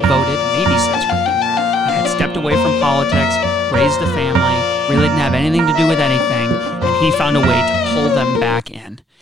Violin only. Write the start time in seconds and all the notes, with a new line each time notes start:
0.02 D5
0.94 A5
1.09 F5
1.26 G5
1.42 A5
1.57 F5
1.73 G5
1.89 F5
2.05 D5
2.51 C5
2.81 D5
3.12 E5
3.43 D5
3.74 C5
4.05 A#4
4.36 D5
5.75 E5
5.90 D5
6.82 C5
7.13 D5
7.43 E5
7.75 D5
8.05 C5
8.36 A#4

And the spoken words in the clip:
voted maybe since Reagan, that had stepped away from politics, raised a family, really didn't have anything to do with anything. And he found a way to pull them back in.